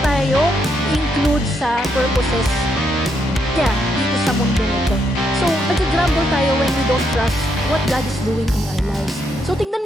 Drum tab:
CC |x---x---x---x---|x---x---x---x---|x---x---x---x---|----------------|
HH |----------------|----------------|----------------|o---o---o---o---|
SD |----o-------o---|----o-------o---|----o-------o-o-|----o------oo---|
FT |----------------|----------------|---------------o|----------------|
BD |o-----o-o-----o-|o-----o-o-----o-|o-----o-o-------|o-------o-o-----|